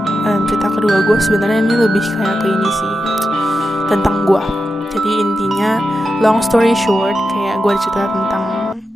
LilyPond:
<<
  \new Staff \with { instrumentName = "Glockenspiel" } { \time 4/4 \key e \minor \tempo 4 = 110 e'''4. g'''4. fis'''4 | e'''8. d'''8. e'''4. r4 | r4 e'''4 b''4 a''4 | a''8 b''8 c'''4 e'''4 r4 | }
  \new Staff \with { instrumentName = "Clean electric guitar" } { \time 4/4 \key e \minor <e a d' g'>8. <a d' g'>8. <e a d' g'>4 <e a d' g'>8 <e a d' g'>4 | <a e' g' c''>8. <e' g' c''>8. <a e' g' c''>8 <e d' g' b'>8 <e d' g' b'>8 <e d' g' b'>4 | <e d' g' b'>8. <d' g' b'>8 <d' g' b'>4~ <d' g' b'>16 <e d' g' b'>8 <e d' g' b'>8 <a, g c' e'>8 | <a, g c' e'>8. <g c' e'>8 <g c' e'>4~ <g c' e'>16 <a, g c' e'>8 <a, g c' e'>8 <a, g c' e'>8 | }
>>